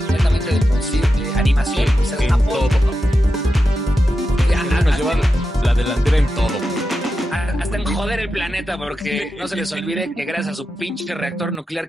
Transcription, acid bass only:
0.09 C4
0.19 A3
0.30 F3
0.40 F3
0.51 A3
0.61 G3
0.72 G#3
0.82 D4
0.93 G4
1.03 D4
1.14 G3
1.24 G3
1.35 G3
1.45 G#3
1.56 G#3
1.66 D4
1.77 A#3
1.87 D4
1.98 G3
2.08 G3
2.19 G4
2.29 G3
2.40 G#3
2.50 D4
2.61 G4
2.71 D4
2.82 G3
2.92 G3
3.03 G3
3.13 G#3
3.24 G#3
3.34 D4
3.45 A#3
3.55 D4
3.66 G3
3.76 G3
3.87 G4
3.97 F3
4.08 G3
4.18 C4
4.29 F4
4.39 C4
4.50 F3
4.60 F3
4.71 F3
4.81 G3
4.91 G3
5.02 C4
5.12 A3
5.23 C4
5.33 F3
5.44 F3
5.54 F4
5.65 F3
5.75 G3
5.86 C4
5.96 F4
6.07 C4
6.17 F3
6.28 F3
6.38 F3
6.49 G3
6.59 G3
6.70 F3
6.80 F3
6.91 F3
7.01 F4
7.12 G4
7.22 F3
7.33 G3
7.43 G#3
7.54 D4
7.64 G4
7.75 D4
7.85 G3
7.96 G3
8.06 G3
8.17 G#3
8.27 G#3
8.38 D4
8.48 A#3
8.59 D4
8.69 G3
8.80 G3
8.90 G4
9.01 G3
9.11 G#3
9.22 D4
9.32 G4
9.43 D4
9.53 G3
9.64 G3
9.74 G3
9.85 G#3
9.95 G#3
10.06 D4
10.16 A#3
10.27 D4
10.37 G3
10.47 G3
10.58 G4
10.68 F3
10.79 G3
10.89 C4
11.00 F4
11.10 C4
11.21 F3
11.31 F3
11.42 F3

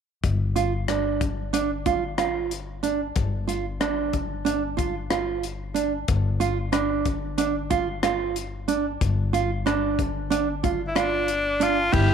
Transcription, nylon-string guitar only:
0.56 F4
0.88 D4
1.53 D4
1.86 F4
2.18 F4
2.83 D4
3.48 F4
3.80 D4
4.45 D4
4.77 F4
5.10 F4
5.74 D4
6.40 F4
6.72 D4
7.38 D4
7.70 F4
8.03 F4
8.68 D4
9.33 F4
9.66 D4
10.30 D4
10.63 F4
10.95 F4
11.60 D4
11.92 E4

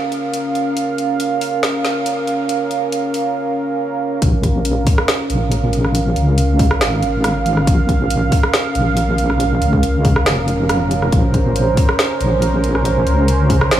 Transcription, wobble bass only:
4.22 A#1
5.30 A#1
6.16 C#2
6.81 G#1
7.67 A#1
8.75 A#1
9.61 C#2
10.26 F1
11.12 A#1
12.20 A#1
13.07 C#2
13.71 G#1

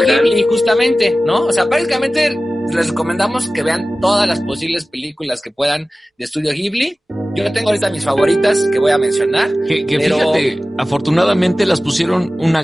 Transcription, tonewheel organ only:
0.04 G2 A#3 D4 F4 A5
3.98 G2 A#3 D4 F4 A5
7.10 G#2 C4 D#4 F#4 A#4
8.17 G2 A#3 D4 F4 A4

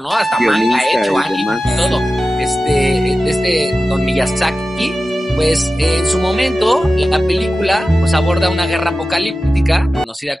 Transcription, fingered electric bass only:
1.65 B1
2.69 B1
3.73 B1
5.29 B1
5.81 D2
6.84 D2
7.87 E2
9.43 C#2
9.94 B1

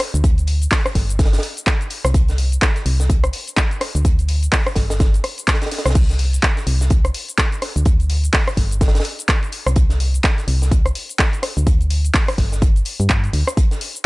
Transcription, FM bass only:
0.14 D2
0.95 G1
2.05 C2
2.86 C2
3.95 D2
4.76 G1
5.86 C2
6.67 C2
7.76 D2
8.57 G1
9.66 C2
10.48 C2
11.57 D2
12.38 G1
13.00 G2
13.33 D2

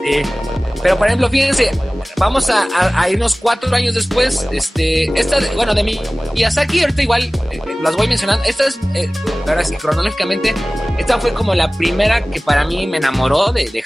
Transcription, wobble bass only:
0.12 D#1
1.53 F#1
2.17 D#1
4.11 F#1
5.08 F#1
5.60 D#1
5.93 D#1
7.34 D#1
9.27 F#1
10.44 D#1
11.85 F#1
12.50 D#1

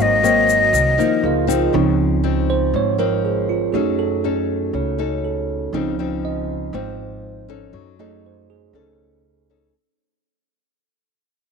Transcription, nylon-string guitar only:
Already playing: G#2 F#3 A#3 C4
0.23 F#3 A#3 C4
0.73 D#3
0.98 F3 A#3 D#4
1.47 F3 C4 D#4
1.73 C#3
2.24 F3 C4 D#4
2.74 G#2
2.98 F3 C4 D#4
3.74 F#3 C#4 D#4 A4
4.24 C#4 D#4 A4
4.74 C#3
4.98 C#4 D#4 A4
5.74 C#3 F3 C4 D#4
5.99 F3 C4 D#4
6.74 G#2 F3 C4 D#4
7.48 C#4 D#4 A4
7.73 F#3
7.99 C#4 D#4 A4
8.74 C#3 C#4 D#4 A4
9.50 C#4 D#4 A4

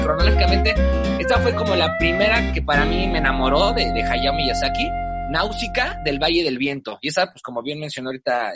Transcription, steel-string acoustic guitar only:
0.19 C#3 G#3 C4 F4 G#4
0.47 C#3 G#3 C4 F4 G#4
0.76 C3 G3 A#3 E4 G4
0.93 A#3 E4 G4
1.04 C3 G3 A#3 E4 G4
1.35 F3 C4 D#4 G#4
1.66 F3 C4 D#4 G#4
2.00 C3 G3 A#3 E4 G4
2.20 A#3 E4 G4
2.35 C3 G3 A#3 E4 G4
2.73 F3 C4 D#4 G#4

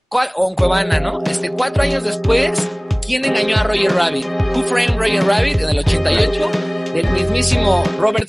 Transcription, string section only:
0.59 F3 C4 G4 G#4 D#5
1.75 F3 C4 G4 G#4 D#5
2.24 F3 C4 G4 G#4 D#5
3.23 F3 C4 G4 G#4 D#5
3.75 F3 C4 G4 G#4 D#5
4.22 F3 C4 G4 G#4 D#5
5.06 F3 C4 G4 G#4 D#5
5.86 F3 C4 G4 G#4 D#5
7.03 F3 C4 G4 G#4 D#5
7.51 F3 C4 G4 G#4 D#5

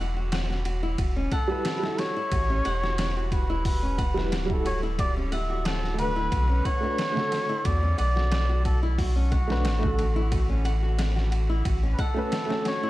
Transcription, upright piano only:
Already playing: F#3 C#4 F#4
1.48 G3 E4 B4
1.79 G3 E4
1.87 A4
4.14 G3 E4 B4
4.46 G3 E4
4.53 A4
5.94 A3
5.98 D3 B4
6.81 A3 D4
6.85 B4
7.12 D3 A3
7.20 A4
9.48 A3 D4
9.52 B4
9.79 A3
9.83 D3 A4
12.14 A3 C#4 B4
12.46 A3 C#4
12.54 A4

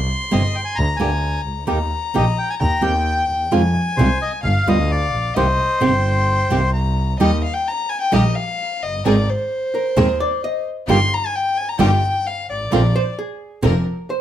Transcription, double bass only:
0.32 G1
0.78 D2
1.01 D2
1.46 C#2
1.69 D#2
2.15 A#1
2.60 D#2
2.84 D#2
3.29 D#2
3.52 F2
3.97 C2
4.44 G1
4.67 D2
5.13 A#1
5.36 C2
5.82 G1
6.51 C2
7.21 D#2
8.13 A#1
8.83 F#1
9.06 G#1
9.97 D#2
10.88 G1
11.79 G1
12.49 G#1
12.71 A#1
13.64 F1

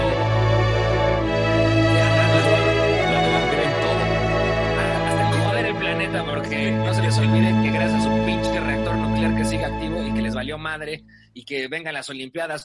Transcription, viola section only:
Already playing: E3 E4
0.67 E3 E4
1.24 E3 E4
1.81 E3 E4
3.01 E3 E4
4.30 E3 E4
5.76 E3 E4
6.51 A3 E4

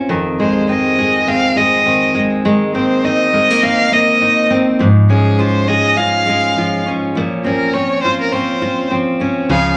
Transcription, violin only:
0.40 C5
0.70 D#5
1.28 F5
1.57 D#5
2.75 C5
3.05 D#5
3.64 F5
3.93 D#5
5.10 G#4
5.39 C5
5.68 D#5
5.97 F5
7.45 A#4
7.74 C#5
8.03 C5
8.21 A#4
8.32 C5
9.50 F5

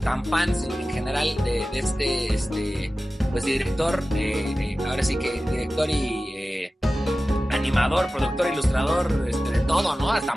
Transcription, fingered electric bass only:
Already playing: G#1
0.14 G#1
0.60 D#2
0.93 G#1
1.38 G#1
1.73 G#1
1.95 G#1
2.41 G#1
2.75 G#1
3.20 F#1
3.55 F#1
3.78 F#1
4.22 C#2
4.56 F#1
5.01 D#2
5.36 D#2
5.59 D#2
6.83 C#2
6.94 C#2
7.18 C#2
8.64 C#2
8.75 C#2
8.98 C#2

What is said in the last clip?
tan fans en, en general de, de este, este, pues director, eh, eh, ahora sí que director y eh, animador, productor, ilustrador, este, de todo, ¿no? Hasta